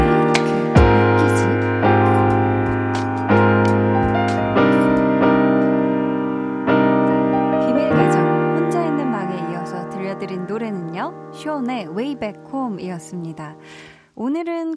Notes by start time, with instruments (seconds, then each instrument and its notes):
Already playing: grand piano D#3 A#3 D4 F4 G4
0.34 finger snap, closed hi-hat
0.75 grand piano G#2 G#3 C4 F4 A#4, kick, closed hi-hat
1.83 grand piano G#2 G#3 C4 F4 G4
3.29 grand piano G#2 G#3 C4 F4 A#4
3.95 grand piano G5
4.14 grand piano F5
4.37 grand piano D#5
4.56 grand piano C3 G3 D4 D#4 A#4
5.21 grand piano C3 G3 D4 D#4 A#4
6.67 grand piano C3 G3 D4 D#4 A#4
7.10 grand piano A#5
7.33 grand piano G5
7.53 grand piano D#5
7.75 grand piano D5
7.90 grand piano D#3 A#3
7.95 grand piano D4 F4
7.99 grand piano G4